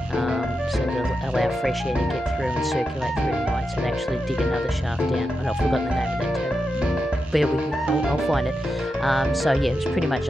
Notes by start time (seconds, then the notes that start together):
Already playing: F1
0.12 C4 F4 A4, bombo rim, cowbell, high conga, short guiro
0.28 F5, bombo rim, short guiro
0.43 F1, bombo rim, cowbell, high conga, long guiro
0.59 D5
0.73 A1 C4 F4 A4 C5, bombo low, bombo rim, cowbell, high conga, low conga, low timbale, short guiro
0.88 A#5, bombo rim, short guiro
1.04 A#1, bombo low, bombo rim, cowbell, high conga, long guiro
1.34 D4 F4 A#4 C#5, bombo rim, cowbell, high conga, short guiro
1.50 F5, bombo rim, short guiro
1.64 A#1, bombo rim, cowbell, high conga, long guiro
1.80 G#5
1.95 F2 D4 F4 A#4 A#5, bombo low, bombo rim, cowbell, high conga, low timbale, short guiro
2.11 F5, bombo rim, short guiro
2.25 D#2, bombo low, bombo rim, cowbell, long guiro
2.41 A#5, low conga
2.56 D#4 G4 A#4, bombo rim, cowbell, high conga, short guiro
2.71 G5, bombo rim, short guiro
2.86 D#2, bombo rim, cowbell, high conga, long guiro
3.01 A#5, high conga
3.17 C2 D#4 G4 A#4 G5, bombo low, bombo rim, cowbell, high conga, low timbale, short guiro
3.31 F5, bombo rim, low conga, short guiro
3.46 A#1 G5, bombo low, bombo rim, cowbell, long guiro
3.62 F5
3.77 D4 F4 A#4 D5, bombo rim, cowbell, high conga, short guiro
3.93 C5, bombo rim, short guiro
4.08 A#1 D5, bombo rim, cowbell, high conga, long guiro
4.24 C5
4.37 F2 D4 F4 A#4, bombo low, bombo rim, cowbell, high conga, short guiro
4.54 bombo rim, short guiro
4.69 F1, bombo low, bombo rim, cowbell, high conga, long guiro
4.84 low conga
4.99 C4 F4 A4, bombo rim, cowbell, high conga, short guiro
5.14 bombo rim, short guiro
5.29 F1, bombo rim, cowbell, high conga, long guiro
5.44 G#5
5.59 C2 C4 F4 A4 G5, bombo low, bombo rim, cowbell, high conga, low conga, low timbale, short guiro
5.75 F5, bombo rim, short guiro
5.90 A#1 G5, bombo low, bombo rim, cowbell, high conga, long guiro
6.05 F5
6.20 D4 F4 A#4 D5, bombo rim, cowbell, high conga, short guiro
6.35 C5, bombo rim, short guiro
6.51 A#1 D5, bombo rim, cowbell, high conga, long guiro
6.67 C5
6.82 F2 D4 F4 A#4 D5, bombo low, bombo rim, cowbell, high conga, low timbale, short guiro
6.97 bombo rim, short guiro
7.12 D#2, bombo low, bombo rim, cowbell, long guiro
7.42 D#4 G4 A#4, bombo rim, cowbell, high conga, short guiro
7.58 bombo rim, short guiro
7.72 D#2 A#5, bombo rim, cowbell, high conga, long guiro
7.88 G5, high timbale
8.02 A#1 D#4 G4 A#4 F5, bombo low, bombo rim, cowbell, high conga, low conga, low timbale, short guiro
8.18 D5, bombo rim, low timbale, short guiro
8.33 A#1, bombo low, bombo rim, high timbale, long guiro
8.49 D5, high conga
8.63 D4 F4 A#4 C5, bombo rim, high conga, high timbale, short guiro
8.79 A#4, bombo rim, high timbale, short guiro
8.94 A#1 D5, bombo rim, high timbale, long guiro
9.10 high conga
9.25 F2 D4 F4 A#4, bombo low, bombo rim, high conga, high timbale, low timbale, short guiro
9.40 A#4, bombo rim, high conga, high timbale, short guiro
9.55 F1 C5, bombo low, bombo rim, high timbale, long guiro
9.71 A4, high conga
9.85 C4 F4 A4, bombo rim, high conga, high timbale, short guiro
10.01 G4, bombo rim, high timbale, short guiro
10.16 F1 A4, bombo rim, high timbale, long guiro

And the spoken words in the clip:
um, so to allow fresh air to get through and circulate through the mine. So they actually dig another shaft down. And I've forgotten the name of that term. Bear with me, I'll, I'll find it. Um, so, yeah, it was pretty much